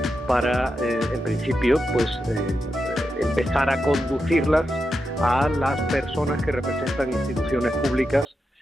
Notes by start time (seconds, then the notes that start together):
Already playing: A3 D4 F#4 D5
0.04 B1, kick, snare, clap, closed hi-hat, shaker
0.17 shaker
0.29 D2, open hi-hat, shaker
0.41 A3 D4 F#4 D5, shaker
0.54 D2, kick, closed hi-hat, shaker
0.66 shaker
0.77 A3 D4 F#4 D5, open hi-hat, shaker
0.90 shaker
1.02 A1, kick, snare, clap, closed hi-hat, shaker
1.14 A3 D4 F#4 D5, shaker
1.26 A1, open hi-hat, shaker
1.39 shaker
1.51 B1 B3 D4 F#4 B4 D5, kick, closed hi-hat, shaker
1.63 shaker
1.75 F#5, open hi-hat, shaker
1.87 A1 B3 D4 F#4 D5, shaker
1.99 B1, kick, snare, clap, closed hi-hat, shaker
2.12 shaker
2.24 A1, open hi-hat, shaker
2.36 B3 D4 F#4 D5, shaker
2.49 B1, kick, closed hi-hat, shaker
2.61 shaker
2.73 B3 D4 F#4 D5 E5, open hi-hat, shaker
2.85 shaker
2.97 D5, kick, snare, clap, closed hi-hat, shaker
3.09 B3 D4 F#4 D5, shaker
3.22 D2 D5, open hi-hat, shaker
3.34 shaker
3.46 E2 E3 B3 E4 G4 B4 E5, kick, closed hi-hat, shaker
3.58 shaker
3.71 E5, open hi-hat, shaker
3.83 E2 B3 E4 G4 E5, shaker
3.95 D2, kick, snare, clap, closed hi-hat, shaker
4.07 shaker
4.20 E2, open hi-hat, shaker
4.32 B3 E4 G4 E5, shaker
4.44 E2, kick, closed hi-hat, shaker
4.56 shaker
4.68 B3 E4 G4 E5, open hi-hat, shaker
4.81 shaker
4.92 A1, kick, snare, clap, closed hi-hat, shaker
5.05 B3 E4 G4 E5, shaker
5.17 E2 D5, open hi-hat, shaker
5.29 shaker
5.41 F#1 A#3 C#4 F#4 A#4 C#5, kick, closed hi-hat, shaker
5.54 shaker
5.66 F#5, open hi-hat, shaker
5.78 E1 A#3 C#4 F#4 C#5, shaker
5.90 F#1, kick, snare, clap, closed hi-hat, shaker
6.03 shaker
6.15 E1, open hi-hat, shaker
6.27 A#3 C#4 F#4 C#5, shaker
6.39 F#1, kick, closed hi-hat, shaker
6.52 shaker
6.63 A#3 C#4 F#4 C#5 E5, open hi-hat, shaker
6.76 shaker
6.87 C#5, kick, snare, clap, closed hi-hat, shaker
7.00 A#3 C#4 F#4 E5, shaker
7.12 C#2 C#5, open hi-hat, shaker
7.24 shaker
7.36 D2 A3 D4 F#4 D5, kick, closed hi-hat, shaker
7.49 shaker
7.61 D5, open hi-hat, shaker
7.73 D2 A3 D4 F#4 D5, shaker
7.85 B1, kick, snare, clap, closed hi-hat, shaker
7.98 shaker
8.10 A1, open hi-hat, shaker
8.22 A3 D4 F#4, shaker